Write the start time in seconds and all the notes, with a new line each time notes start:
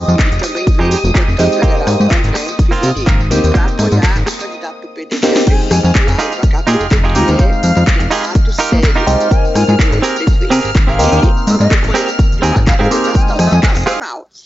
Already playing: G#3 C4 D#4 G4 D#6
0.08 F2, tambourine
0.19 kick, clap, closed hi-hat, tambourine
0.31 F1, muted clean electric guitar stroke, closed hi-hat, tambourine
0.42 muted clean electric guitar stroke, open hi-hat, tambourine
0.55 muted clean electric guitar stroke, closed hi-hat, tambourine
0.67 kick, closed hi-hat, tambourine
0.79 F2 G#3 D#4 G4, tambourine
0.91 open hi-hat, tambourine
1.04 F1, tambourine
1.14 G#3 D#4 G4, kick, clap, closed hi-hat, tambourine
1.28 F1, tambourine
1.38 F2 G#3 C4 D#4 G4, muted clean electric guitar stroke, open hi-hat, tambourine
1.52 closed hi-hat, tambourine
1.62 A#3 C4 G4, kick, closed hi-hat, tambourine
1.77 tambourine
1.86 G#2, muted clean electric guitar stroke, cross-stick, open hi-hat, tambourine
2.00 G#2, tambourine
2.11 kick, clap, closed hi-hat, tambourine
2.23 G#1, muted clean electric guitar stroke, closed hi-hat, tambourine
2.34 muted clean electric guitar stroke, cross-stick, open hi-hat, tambourine
2.47 muted clean electric guitar stroke, closed hi-hat, tambourine
2.59 kick, closed hi-hat, tambourine
2.71 A#3 C4 F4, open hi-hat, tambourine
2.82 C3, open hi-hat, tambourine
2.96 G#1, tambourine
3.06 G#1 A#3 C4 A#4, kick, clap, closed hi-hat, tambourine
3.20 tambourine
3.30 D#2 A#3 C4 D#4 G4, muted clean electric guitar stroke, open hi-hat, tambourine
3.44 D#2, closed hi-hat, tambourine
3.54 A#3 C4 D#4 G4 G5, kick, closed hi-hat, tambourine
3.67 closed hi-hat, tambourine
3.78 G#2, muted clean electric guitar stroke, cross-stick, open hi-hat, tambourine
3.92 G#2, closed hi-hat, tambourine
4.03 kick, clap, closed hi-hat, tambourine
4.15 G#1, muted clean electric guitar stroke, closed hi-hat, tambourine
4.26 muted clean electric guitar stroke, cross-stick, open hi-hat, tambourine
4.39 muted clean electric guitar stroke, closed hi-hat, tambourine
5.12 snare
5.23 A#3 C4 D#4 G4, snare
5.36 snare
5.46 G#3 C4 D#4 G5 G#5 F6, kick, closed hi-hat, crash, tambourine
5.61 tambourine
5.71 F2 G#5, cross-stick, open hi-hat, tambourine
5.83 F2 G#5, muted clean electric guitar stroke, tambourine
5.95 muted clean electric guitar stroke, kick, clap, closed hi-hat, tambourine
6.07 F1, muted clean electric guitar stroke, closed hi-hat, tambourine
6.19 D#4 F4 G4 G#4, cross-stick, open hi-hat, tambourine
6.32 closed hi-hat, tambourine
6.43 muted clean electric guitar stroke, kick, closed hi-hat, tambourine
6.57 tambourine
6.67 A#2 D#4 F4 G4 G#4, open hi-hat, tambourine
6.80 F1, tambourine
6.91 F1, kick, clap, closed hi-hat, tambourine
7.04 D#4 F4 G4 G#4, tambourine
7.15 D#2 G#3 C4 D#4 G4 A#5, open hi-hat, tambourine
7.28 D#2, closed hi-hat, tambourine
7.38 G#3 C4 D#4 F5 G5, kick, closed hi-hat, tambourine
7.53 tambourine
7.63 F2, open hi-hat, tambourine
7.75 F2, muted clean electric guitar stroke, tambourine
7.86 muted clean electric guitar stroke, kick, clap, closed hi-hat, tambourine
7.99 F1, muted clean electric guitar stroke, closed hi-hat, tambourine
8.11 D#4 F4 G4 G#4, open hi-hat, tambourine
8.24 closed hi-hat, tambourine
8.34 muted clean electric guitar stroke, kick, closed hi-hat, tambourine
8.49 tambourine
8.59 D#4 F4 G4 A#4, open hi-hat, tambourine
8.72 A#2, kick, tambourine
8.83 kick, clap, closed hi-hat, tambourine
8.96 D#4 F4 G4 A#4, tambourine
9.07 C2 G#3 C4 D#4 G4, open hi-hat, tambourine
9.20 closed hi-hat, tambourine
9.31 D#4 G5 G#5, kick, closed hi-hat, tambourine
9.45 tambourine
9.55 G#2 G#5, cross-stick, open hi-hat, tambourine
9.67 G#2 G#5, muted clean electric guitar stroke, tambourine
9.78 muted clean electric guitar stroke, kick, clap, closed hi-hat, tambourine
9.91 G#1, muted clean electric guitar stroke, closed hi-hat, tambourine
10.02 C4 G4 G#4 A#4, open hi-hat, tambourine
10.16 closed hi-hat, tambourine
10.26 muted clean electric guitar stroke, kick, closed hi-hat, tambourine
10.41 tambourine
10.50 C3 C4 G4 G#4 A#4, open hi-hat, tambourine
10.64 G#1, tambourine
10.75 G#1, kick, clap, closed hi-hat, tambourine
10.87 C4 G4 G#4 A#4 F5, tambourine
10.99 D#2 A#3 C4 D#4 G4, open hi-hat, tambourine
11.12 D#2, closed hi-hat, tambourine
11.22 A#3 C4 D#4 G5, kick, closed hi-hat, tambourine
11.37 tambourine
11.47 G#2, open hi-hat, tambourine
11.59 G#2 D#5, muted clean electric guitar stroke, tambourine
11.70 muted clean electric guitar stroke, kick, clap, closed hi-hat, tambourine
11.83 G#1, muted clean electric guitar stroke, closed hi-hat, tambourine
11.94 C4 G4 G#4 A#4, cross-stick, open hi-hat, tambourine
12.08 closed hi-hat, tambourine
12.18 muted clean electric guitar stroke, kick, closed hi-hat, tambourine
12.32 D#2, closed hi-hat, tambourine
12.42 D#2 C4 G4 G#4 A#4 G#5, open hi-hat, tambourine
12.56 G#1, kick, closed hi-hat, tambourine
12.67 F5, kick, clap, closed hi-hat, tambourine
12.79 G#2 C4 G4 G#4 A#4 F5, tambourine
12.91 A#3 C4 D#4 G4, open hi-hat, tambourine
13.04 closed hi-hat, tambourine
13.14 G#3 C4 D#4 G5 G#5 D#6, kick, closed hi-hat, tambourine
13.29 tambourine
13.39 F2 G#5, cross-stick, open hi-hat, tambourine
13.51 F2 G#5, muted clean electric guitar stroke, tambourine
13.62 muted clean electric guitar stroke, kick, clap, closed hi-hat, tambourine
13.75 F1, muted clean electric guitar stroke, closed hi-hat, tambourine
13.86 F4 G4 G#4 F5, cross-stick, open hi-hat, tambourine